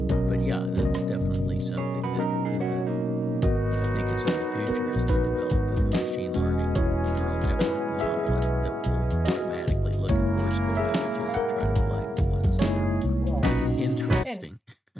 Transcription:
0.00 0.10 F#3 medium
0.00 0.10 C#4 medium
0.00 0.11 E4 medium
0.00 0.11 G#4 medium
0.00 0.11 A#4 medium
0.00 0.11 D#5 medium
0.09 0.48 B1 medium
0.09 0.62 B2 medium
0.09 0.63 F#3 medium
0.09 0.63 C#4 medium
0.09 0.63 A#4 medium
0.09 0.63 D#5 medium
0.09 kick medium
0.09 closed hi-hat medium
0.38 cross-stick soft
0.51 closed hi-hat medium
0.76 0.92 C#2 medium
0.76 1.93 B2 medium
0.76 1.94 F#3 medium
0.76 1.94 C#4 medium
0.76 1.94 A#4 medium
0.76 0.83 D5 medium
0.76 kick medium
0.76 cross-stick soft
0.76 closed hi-hat soft
0.85 1.98 D#5 medium
0.94 muted fingered electric bass stroke soft
0.94 cross-stick medium
0.94 closed hi-hat medium
1.21 1.57 F#1 medium
1.34 closed hi-hat medium
1.60 closed hi-hat soft
1.77 2.02 G#4 medium
1.77 2.01 C#5 medium
2.04 2.18 F#4 medium
2.04 2.18 B4 medium
2.17 3.23 B2 medium
2.17 3.23 F#3 medium
2.17 3.23 C#4 medium
2.17 2.43 D#4 medium
2.17 3.24 A#4 medium
2.17 2.43 A#4 medium
2.17 3.24 D#5 medium
2.45 2.60 D#4 medium
2.45 2.59 G#4 medium
2.60 2.85 C#4 medium
2.60 2.85 F#4 medium
2.60 3.40 F#4 medium
2.60 3.46 C#5 medium
2.87 3.41 A#3 medium
2.87 3.41 D#4 medium
3.42 4.18 G#1 loud
3.42 5.89 F#3 medium
3.42 5.89 B3 medium
3.42 4.64 B3 soft
3.42 5.89 D#4 medium
3.42 5.89 F#4 medium
3.42 4.23 F#4 medium
3.42 4.64 A#4 medium
3.42 4.29 D#5 medium
3.42 kick loud
3.42 closed hi-hat medium
3.71 snare soft
3.84 closed hi-hat medium
4.08 closed hi-hat soft
4.26 5.06 D#4 medium
4.26 5.06 B4 medium
4.26 snare loud
4.26 closed hi-hat medium
4.67 5.06 B3 soft
4.67 5.06 F#4 medium
4.67 5.06 A#4 medium
4.67 muted fingered electric bass stroke soft
4.67 closed hi-hat medium
4.93 5.32 A#1 medium
4.93 closed hi-hat soft
5.08 5.89 D#4 medium
5.08 5.95 B4 medium
5.08 kick medium
5.08 closed hi-hat medium
5.50 5.75 G#1 medium
5.50 kick medium
5.50 closed hi-hat medium
5.76 5.92 G#2 medium
5.76 kick medium
5.76 closed hi-hat soft
5.92 6.35 F#4 medium
5.92 6.79 D#5 medium
5.92 snare loud
5.92 closed hi-hat medium
6.34 6.73 E1 medium
6.34 9.64 G#3 medium
6.34 9.64 B3 medium
6.34 9.64 C#4 medium
6.34 9.26 F#4 medium
6.34 9.64 G#4 medium
6.34 closed hi-hat medium
6.59 closed hi-hat soft
6.75 7.51 E1 loud
6.75 7.56 E4 medium
6.75 7.62 C#5 medium
6.75 kick loud
6.75 closed hi-hat medium
7.04 snare soft
7.17 closed hi-hat medium
7.41 kick medium
7.41 closed hi-hat soft
7.59 7.99 E4 medium
7.59 8.02 B4 medium
7.59 snare loud
7.59 closed hi-hat medium
8.00 9.23 G#4 medium
8.00 9.30 E5 loud
8.00 muted fingered electric bass stroke soft
8.00 closed hi-hat medium
8.27 8.65 B1 medium
8.27 closed hi-hat soft
8.42 closed hi-hat medium
8.84 9.09 B1 medium
8.84 closed hi-hat medium
9.10 9.26 E2 medium
9.10 closed hi-hat soft
9.25 10.06 F#4 medium
9.25 10.05 D#5 loud
9.25 snare loud
9.25 closed hi-hat medium
9.68 10.06 G1 medium
9.68 kick medium
9.68 closed hi-hat medium
9.93 closed hi-hat soft
10.09 10.85 F#1 loud
10.09 11.31 G#3 medium
10.09 12.14 A#3 medium
10.09 11.31 A#3 soft
10.09 12.14 C#4 medium
10.09 12.14 E4 medium
10.09 10.74 E4 medium
10.09 12.14 A#4 medium
10.09 10.79 C#5 medium
10.09 kick loud
10.09 closed hi-hat medium
10.38 snare soft
10.51 closed hi-hat medium
10.75 11.26 E5 loud
10.75 closed hi-hat soft
10.79 11.27 G#4 medium
10.94 snare loud
10.94 closed hi-hat medium
11.29 11.34 F5 medium
11.34 12.15 A#4 medium
11.34 12.14 F#5 loud
11.34 muted fingered electric bass stroke soft
11.34 closed hi-hat medium
11.60 11.99 G#1 medium
11.60 closed hi-hat soft
11.75 kick medium
11.75 closed hi-hat medium
12.17 12.42 F#1 loud
12.17 kick medium
12.17 closed hi-hat medium
12.44 12.59 F#2 loud
12.44 kick medium
12.44 closed hi-hat soft
12.59 12.98 F#1 medium
12.59 13.01 G#3 medium
12.59 13.39 G#3 medium
12.59 13.39 A#3 medium
12.59 13.40 D#4 soft
12.59 13.01 E4 medium
12.59 13.40 E4 medium
12.59 13.01 G#4 medium
12.59 13.39 C#5 medium
12.59 snare loud
12.59 closed hi-hat medium
13.02 13.40 C2 medium
13.02 closed hi-hat medium
13.27 closed hi-hat soft
13.43 13.74 B1 loud
13.43 13.74 A#2 loud
13.43 13.66 B3 medium
13.43 13.74 C#4 medium
13.43 13.66 D#4 medium
13.43 13.74 D#4 medium
13.43 13.66 F#4 medium
13.43 13.74 F#4 medium
13.43 13.66 B4 medium
13.43 13.73 D#5 medium
13.43 kick loud
13.43 snare loud
13.43 crash medium
14.10 14.24 B1 loud
14.10 14.24 B3 medium
14.10 14.24 D#4 medium
14.10 14.24 F#4 medium
14.10 14.24 B4 medium
14.10 14.24 C#5 loud
14.10 kick loud
14.10 snare loud

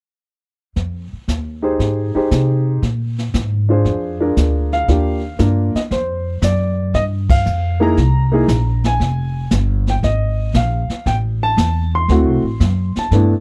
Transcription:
0.76 1.09 F2 medium
0.76 brush sweep soft
0.76 kick soft
0.76 snare soft
1.13 muted upright bass stroke soft
1.28 1.78 D#2 medium
1.28 kick soft
1.28 snare soft
1.28 hi-hat pedal medium
1.62 2.11 D#4 medium
1.62 2.11 G4 soft
1.62 2.11 G#4 soft
1.62 2.12 C5 medium
1.79 2.13 G#2 medium
1.79 brush sweep soft
1.79 kick soft
1.79 snare soft
2.15 2.79 D#4 medium
2.15 2.80 G4 medium
2.15 2.80 G#4 medium
2.15 2.80 C5 medium
2.15 muted upright bass stroke soft
2.31 2.81 C3 medium
2.31 kick soft
2.31 snare medium
2.31 hi-hat pedal soft
2.82 3.32 A#2 medium
2.82 brush sweep soft
2.82 kick soft
2.82 snare soft
3.18 snare soft
3.34 3.84 G#2 medium
3.34 kick soft
3.34 snare soft
3.34 hi-hat pedal soft
3.69 4.17 D4 medium
3.69 4.18 F4 soft
3.69 4.18 G#4 soft
3.69 4.18 C5 medium
3.85 4.35 F2 medium
3.85 brush sweep soft
3.85 kick soft
3.85 snare soft
4.20 4.85 D4 medium
4.20 4.85 F4 soft
4.20 4.85 G#4 soft
4.20 4.86 A#4 medium
4.36 4.87 D2 medium
4.36 kick soft
4.36 snare soft
4.36 hi-hat pedal medium
4.72 5.36 F5 medium
4.72 snare soft
4.88 5.38 D#2 medium
4.88 5.21 A#3 soft
4.88 5.21 D4 soft
4.88 5.21 F4 soft
4.88 5.21 G4 soft
4.88 brush sweep medium
4.88 kick soft
4.88 snare soft
5.39 5.73 G2 medium
5.39 5.71 A#3 medium
5.39 5.72 D4 medium
5.39 5.72 F4 medium
5.39 5.72 A#4 medium
5.39 kick soft
5.39 snare medium
5.39 hi-hat pedal medium
5.75 5.81 D#5 medium
5.75 muted upright bass stroke soft
5.75 snare soft
5.91 6.41 F2 medium
5.91 6.45 C5 medium
5.91 brush sweep soft
5.91 kick soft
5.91 snare soft
6.42 6.92 F#2 medium
6.42 6.91 D5 medium
6.42 kick soft
6.42 snare medium
6.42 hi-hat pedal medium
6.94 7.44 G2 medium
6.94 7.03 D#5 medium
6.94 brush sweep soft
6.94 kick soft
6.94 snare soft
7.29 7.83 F5 medium
7.29 kick medium
7.29 ride medium
7.46 7.96 F2 medium
7.46 hi-hat pedal medium
7.80 7.95 A#3 medium
7.80 7.95 D#4 medium
7.80 7.96 E4 medium
7.80 7.96 G#4 medium
7.80 8.88 A#5 medium
7.97 8.47 C2 medium
7.97 brush sweep soft
7.97 kick soft
7.97 snare soft
8.32 8.47 A#3 medium
8.32 8.47 D#4 medium
8.32 8.47 E4 medium
8.32 8.48 G#4 medium
8.48 8.98 A#1 medium
8.48 kick soft
8.48 snare medium
8.48 hi-hat pedal medium
8.84 9.49 G#5 medium
8.84 snare soft
9.00 9.50 F1 medium
9.00 brush sweep soft
9.00 kick soft
9.00 snare soft
9.51 10.01 G1 medium
9.51 kick soft
9.51 snare medium
9.51 hi-hat pedal medium
9.87 9.95 G5 medium
9.87 snare soft
10.03 10.53 G#1 medium
10.03 10.57 D#5 medium
10.03 brush sweep soft
10.03 kick soft
10.03 snare soft
10.54 10.87 A#1 medium
10.54 11.08 F5 medium
10.54 kick soft
10.54 snare medium
10.54 hi-hat pedal soft
10.89 muted upright bass stroke soft
10.89 snare soft
11.06 11.56 A1 medium
11.06 11.15 G5 medium
11.06 brush sweep soft
11.06 kick soft
11.06 snare soft
11.43 11.90 A5 loud
11.57 12.07 E2 medium
11.57 kick soft
11.57 snare medium
11.57 hi-hat pedal medium
11.95 12.93 C6 medium
12.09 12.26 D2 medium
12.09 12.41 A3 medium
12.09 12.42 C4 medium
12.09 12.42 E4 soft
12.09 12.42 F#4 medium
12.09 brush sweep soft
12.09 kick soft
12.09 snare soft
12.26 12.42 C2 soft
12.43 12.59 A1 medium
12.60 12.93 F#2 medium
12.60 kick soft
12.60 snare medium
12.60 hi-hat pedal soft
12.96 13.40 A5 medium
12.96 muted upright bass stroke soft
12.96 snare soft
13.11 13.40 G2 medium
13.11 13.40 A3 medium
13.11 13.40 B3 soft
13.11 13.40 D4 soft
13.11 13.40 E4 medium
13.11 brush sweep soft
13.11 kick soft
13.11 snare soft

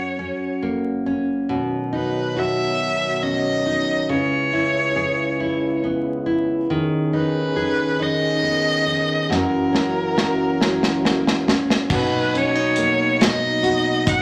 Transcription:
0.00 1.49 F#2 medium
0.00 0.18 C#4 soft
0.00 2.36 F#4 medium
0.00 0.63 C#5 medium
0.19 1.06 C#4 soft
0.63 1.58 A#3 soft
1.06 1.92 C#4 soft
1.49 4.09 B2 medium
1.49 4.08 B2 medium
1.49 4.07 D#3 medium
1.49 4.07 F#3 medium
1.49 4.07 C#5 medium
1.93 2.79 D#4 soft
1.93 2.40 B4 medium
2.36 4.18 F#4 medium
2.36 3.24 E5 medium
3.22 5.83 C#4 soft
3.22 4.11 D#5 medium
3.66 4.18 D#4 soft
4.09 6.67 C#2 medium
4.09 6.69 C#3 medium
4.09 6.67 C#3 medium
4.09 6.68 E4 soft
4.09 6.68 B4 medium
4.09 5.83 C#5 medium
4.53 5.39 E4 soft
4.96 7.56 G#4 medium
5.40 6.25 E4 soft
5.84 8.42 B3 soft
6.26 6.78 E4 soft
6.70 9.28 D#2 medium
6.70 9.30 D#3 medium
6.70 9.28 D#3 medium
6.70 9.28 C#4 medium
6.70 9.28 G#4 medium
7.13 7.98 D#4 soft
7.13 8.04 B4 medium
7.56 9.38 G#4 medium
7.99 8.85 D#4 soft
7.99 9.36 D#5 medium
8.43 9.38 B3 soft
8.86 9.38 D#4 soft
9.30 11.90 F#2 medium
9.30 11.72 F#2 medium
9.30 11.72 E3 medium
9.30 11.72 A#3 soft
9.30 11.72 F#4 medium
9.30 snare soft
9.34 11.49 A#4 medium
9.73 10.59 C#4 soft
9.73 snare soft
10.17 13.63 F#4 medium
10.17 snare medium
10.61 11.47 C#4 soft
10.61 snare medium
10.83 snare medium
11.04 12.77 A#3 soft
11.04 snare medium
11.27 snare medium
11.48 11.99 C#4 soft
11.48 snare medium
11.70 snare medium
11.89 14.21 B2 medium
11.89 14.21 F#3 medium
11.89 14.21 D#4 medium
11.89 kick medium
11.89 crash medium
11.94 12.39 B4 medium
12.34 12.55 C#4 soft
12.34 13.24 C#5 medium
12.34 closed hi-hat soft
12.55 13.18 D#4 soft
12.76 14.21 A#3 medium
12.76 closed hi-hat medium
13.20 14.05 D#4 medium
13.20 14.10 D#5 medium
13.20 snare medium
13.20 closed hi-hat medium
13.63 14.21 F#4 medium
13.63 closed hi-hat soft
14.06 14.21 D#4 medium
14.06 14.21 F#5 medium
14.06 kick medium
14.06 closed hi-hat medium

